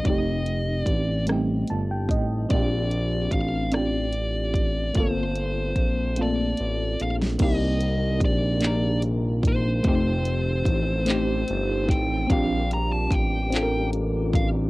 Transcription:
0.04 F1 G3 C4 D#4 D#5, kick, closed hi-hat
0.10 A3 G4
0.46 closed hi-hat
0.84 A1 D5, kick, closed hi-hat
1.26 G3 C4, cross-stick, closed hi-hat
1.31 A3 D#4 G4
1.68 G1 A5, closed hi-hat
1.91 G5
2.09 A1 D#5, kick, closed hi-hat
2.49 A#1 C4 D4 F4 D5, kick, closed hi-hat
2.55 G4
2.91 closed hi-hat
3.31 A1 F5, kick, closed hi-hat
3.72 C4 D4 D5, cross-stick, closed hi-hat
3.76 F4 G4
4.13 closed hi-hat
4.54 kick, closed hi-hat
4.94 G1 A3 C4 C5, kick, closed hi-hat
4.98 A#3 F4 A4
5.36 closed hi-hat
5.76 A#1, kick, closed hi-hat
6.16 A3 C4 F4, closed hi-hat
6.21 A#3 A4 D5
6.57 A1, closed hi-hat
7.00 A#1 F5, closed hi-hat
7.22 snare
7.39 C2 C3 D#3 G3 A#3 C4 D#4, kick, closed hi-hat, crash
7.43 G4 D#5
7.81 closed hi-hat
8.20 A#1, kick, closed hi-hat
8.25 D5
8.61 A#3 D4 D#4, clap, closed hi-hat
8.67 A#4
9.02 closed hi-hat
9.43 kick, closed hi-hat
9.48 C5
9.83 F1 F3 A3 C4 A4, kick, closed hi-hat
9.87 D#4 G4 C5
10.25 closed hi-hat
10.65 A1, kick, closed hi-hat
11.05 A3 C4 D#4, clap, closed hi-hat
11.10 G4
11.48 G1, closed hi-hat
11.88 A1 G5, kick, closed hi-hat
12.27 A#1 G3 A#3 C4 D4 F5, kick, closed hi-hat
12.32 F4 G4
12.71 A#5, closed hi-hat
12.92 A5
13.11 A1 G5, kick, closed hi-hat
13.50 C4 D4 F4, closed hi-hat
13.55 A4, clap
13.63 A#4
13.93 closed hi-hat
14.33 F5, kick, closed hi-hat

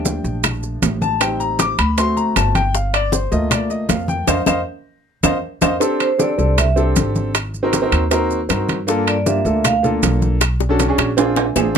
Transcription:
Already playing: D#2 F3 G3 A3 D4 G5
0.05 high bongo, high conga, maracas
0.24 A#1, high bongo, maracas
0.43 high bongo, high conga, low conga, high timbale, claves, maracas
0.63 high bongo, high conga, maracas
0.82 A1, high bongo, low bongo, high conga, high timbale, low timbale, maracas
1.01 A5, high bongo, high conga, maracas
1.20 G3 C4 D#4 G5, high bongo, high conga, high timbale, claves, maracas
1.40 A#5, high conga, maracas
1.59 D6, high bongo, high conga, high timbale, maracas
1.78 D2 B5, high bongo, high conga, high timbale, claves, maracas
1.97 A3 C4 F#4 C6, high bongo, high conga, high timbale, maracas
2.17 A#5, high bongo, high conga, maracas
2.36 G1 A5, high bongo, low bongo, high conga, high timbale, claves, maracas
2.55 G5, high bongo, high conga, high timbale, maracas
2.74 F5, high bongo, high conga, maracas
2.93 D5, high conga, high timbale, claves, maracas
3.12 C5, high bongo, high conga, maracas
3.31 D2 A3 A#3 F4 D#5, high bongo, maracas
3.51 D5, high bongo, high conga, low conga, high timbale, claves, maracas
3.70 D#5, high bongo, high conga, maracas
3.89 F2 F5, high bongo, low bongo, high conga, high timbale, low timbale, maracas
4.08 G5, high bongo, high conga, maracas
4.27 F2 C5 D#5 F5, low bongo, high conga, high timbale, claves, maracas
4.46 F2 C5 D#5 F5, low bongo, high conga, high timbale, claves, maracas
5.23 F2 C5 D#5 F5, low bongo, high conga, high timbale, claves, maracas
5.62 F2 C5 D#5 F5, low bongo, high conga, high timbale, claves, maracas
5.80 C4 D4 G4 A4, high bongo, high conga, maracas
6.00 C5, high conga, high timbale, claves, maracas
6.18 C4 D4 G4 A4 D5, high bongo, high conga, maracas
6.37 C2 C4 D4 G4 A4, high bongo, maracas
6.58 E5, high bongo, high conga, low conga, high timbale, claves, maracas
6.76 C4 D4 G4 A4, high bongo, high conga, maracas
6.96 G#1, high bongo, low bongo, high conga, high timbale, maracas
7.15 high bongo, high conga, maracas
7.35 high bongo, high conga, high timbale, claves, maracas
7.54 high conga, maracas
7.63 C4 D#4 F#4 A#4
7.73 high bongo, high conga, high timbale, maracas
7.82 C4 D#4 F#4 A#4
7.92 D#2, high bongo, high conga, high timbale, claves, maracas
8.11 C4 D#4 F#4 A#4, high bongo, high conga, high timbale, maracas
8.30 high bongo, high conga, maracas
8.49 G2 C4 D#4 F#4 A#4, high bongo, low bongo, high conga, high timbale, claves, maracas
8.69 high bongo, high conga, high timbale, maracas
8.87 A#3 D4 F4 A4, high bongo, high conga, maracas
9.07 D5, high conga, high timbale, claves, maracas
9.26 A#3 D4 F4 G4 E5, high bongo, high conga, maracas
9.44 D2 A#3 D4 F4 A4, high bongo, maracas
9.64 F5, high bongo, high conga, low conga, high timbale, claves, maracas
9.83 A#3 D4 F4 A4, high bongo, high conga, low conga, maracas
10.03 B1, high bongo, low bongo, high conga, high timbale, low timbale, maracas
10.22 high bongo, high conga, maracas
10.41 high bongo, high conga, high timbale, claves, maracas
10.60 high bongo, high conga, maracas
10.69 C#4 D4 F#4 A4
10.79 low bongo, high conga, high timbale, maracas
10.88 C#4 D4 F#4 G#4
10.98 A#1, high bongo, high conga, high timbale, claves, maracas
11.17 C4 D4 F4 G#4, high conga, high timbale, maracas
11.36 G#5, low bongo, high conga, high timbale, maracas
11.56 A1 C4 D4 F4 G#4 F5, low bongo, high conga, low timbale, claves, maracas

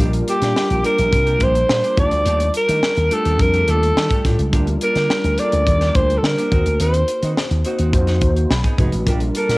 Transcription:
Already playing: G3 G4 D#5
0.00 A#1 A#3 D4 F4 G4 A#4
0.13 G3 D4 F4 A#4, muted clean electric guitar stroke, closed hi-hat
0.28 A#3 D4 G4 A4, closed hi-hat
0.42 A#2 A#3 D4 G4, snare, closed hi-hat
0.56 G3 D4 F4 A#4, snare
0.70 A#1, closed hi-hat
0.84 G3 A#3 D4 F4 G4 A#4, closed hi-hat
0.98 A#1, muted clean electric guitar stroke, closed hi-hat
1.12 C2, muted clean electric guitar stroke, kick, closed hi-hat
1.26 A#3 D4 G4, closed hi-hat
1.40 A#1 A#3 D4 G4 C5, kick, closed hi-hat
1.55 muted clean electric guitar stroke, closed hi-hat
1.69 A#2, snare
1.84 A#3 D4 G4, closed hi-hat
1.96 D#2 G3 A3 D4 F4 G4 D5 A5, kick, closed hi-hat
2.11 D2, muted clean electric guitar stroke, closed hi-hat
2.25 D#2 A3 D4 G4, closed hi-hat
2.40 muted clean electric guitar stroke, closed hi-hat
2.54 A#4, muted clean electric guitar stroke, closed hi-hat
2.68 D#3 A3 D4 G4, closed hi-hat
2.82 muted clean electric guitar stroke, snare
2.97 D#2, closed hi-hat
3.10 G3 A3 D4 F4 G4 A4, closed hi-hat
3.25 D#2 A3 D4 G4, closed hi-hat
3.38 F2 G3 D4 F4 A4 A#4, muted clean electric guitar stroke, kick, closed hi-hat
3.53 A3 D4 G4, closed hi-hat
3.67 D#2 G3 A3 D4 F4 G4 A4, closed hi-hat
3.82 muted clean electric guitar stroke, closed hi-hat
3.96 D#3, snare
4.11 A3 D4 G4, kick, closed hi-hat
4.25 A2 G3 A3 D4 F4 G4 A4, kick, snare, closed hi-hat
4.39 C#2, muted clean electric guitar stroke, closed hi-hat
4.53 D2 G3 A#3 D4 F4 G4 A#4, kick, closed hi-hat
4.67 G3 C#4 F4 A#4, muted clean electric guitar stroke, closed hi-hat
4.75 D4
4.81 A#3 D4 A4 A#4, closed hi-hat
4.95 D3 A#3 D4 G4, snare, closed hi-hat
5.10 G3 D4 F4 A#4, snare
5.24 D2, muted clean electric guitar stroke, closed hi-hat
5.38 G3 A#3 D4 F4 G4 A4 D5, closed hi-hat
5.46 A#4
5.52 D2, muted clean electric guitar stroke, closed hi-hat
5.67 D#2, muted clean electric guitar stroke, kick, closed hi-hat
5.81 A#3 D4 G4, snare, closed hi-hat
5.95 D2 A#3 D4 G4 C5, kick, closed hi-hat
6.09 muted clean electric guitar stroke, closed hi-hat
6.18 A4
6.23 D3 A#4, snare
6.37 A#3 D4 G4, closed hi-hat
6.51 D#2 A#3 C4 D#4 F#4 C5, kick, closed hi-hat
6.66 D2, muted clean electric guitar stroke, closed hi-hat
6.80 D#2 C4 D#4 F#4 C5, closed hi-hat
6.94 muted clean electric guitar stroke, closed hi-hat
7.08 muted clean electric guitar stroke, closed hi-hat
7.23 D#3 C4 D#4 F#4, closed hi-hat
7.36 muted clean electric guitar stroke, snare
7.51 D#2, muted clean electric guitar stroke, closed hi-hat
7.65 A#3 C4 D#4 F#4 C5, closed hi-hat
7.79 D#2 C4 D#4 F#4, closed hi-hat
7.93 F2 A#3 D#4 F#4 C5, kick, closed hi-hat
8.07 C4 D#4 F#4, snare, closed hi-hat
8.21 D#2 A#3 D#4 F#4 C5, muted clean electric guitar stroke, kick, closed hi-hat
8.36 muted clean electric guitar stroke, closed hi-hat
8.50 B1 B5, muted clean electric guitar stroke, snare
8.64 B3 D#4 G#4, kick, closed hi-hat
8.78 F1 G#3 B3 D#4 F#4 G#4 B4, kick, closed hi-hat
8.92 A1, muted clean electric guitar stroke, closed hi-hat
9.05 A#1 G3 A#3 D4 F4 G4 A#4, kick, closed hi-hat
9.20 G3 D4 F4 A4, muted clean electric guitar stroke, closed hi-hat
9.28 A#4
9.35 A#3 D4 A4 A#4, closed hi-hat
9.49 A#2 A#3 D4 G4, snare, closed hi-hat

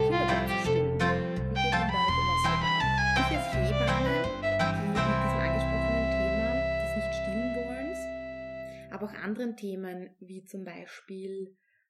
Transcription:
Already playing: C2 A2 A4
0.11 F4
0.28 F3 G3 A3 C4 E4 F4 C5 G5
0.47 G4
0.64 F1 F2 A4
0.99 F3 G3 A3 C4 F4 C5 G5
1.36 C2 G2
1.55 G5
1.72 F2 A3 F4 C5 G5 A5
1.90 B5
2.08 E1 E2 C6
2.44 E3 G3 C4 E4 C5 G5
2.63 B5
2.80 C2 C3 A5
2.98 G#5
3.16 E3 G3 C4 E4 C5 G5
3.34 C4 E4 F5
3.52 C2 C3 E5
3.70 D5
3.87 E3 G3 C4 E4 C5 G5
4.06 C4 E4 B4
4.24 G1 G2 C5
4.42 E5
4.59 E3 G3 C4 E4 C5 G5
4.95 C2 C3 E3 G3 C4 E4 C5 E5 G5

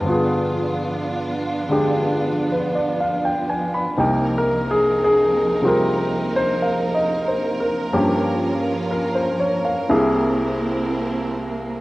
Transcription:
Already playing: F4
0.01 G2 D3
0.05 F3 B3 D4 F4
0.12 G#4
1.69 D3 G#3 D4 G4
2.52 B4
2.75 D5
3.00 F5
3.25 G5
3.50 G#5
3.74 B5
3.97 C2 C3 A#3 C4 D#4 A#4 G5
4.38 A#4
4.71 G#4
5.04 G#4
5.62 C3 G3 C4 F4
5.68 A#4
6.36 C5
6.62 F5
6.95 D#5
7.28 C5
7.60 A#4
7.92 G2 F3 A#3 C#4 F4 G4
8.91 A#4
9.15 C5
9.40 C#5
9.65 F5
9.89 C2 C3 A#3 C4 E4 G#4

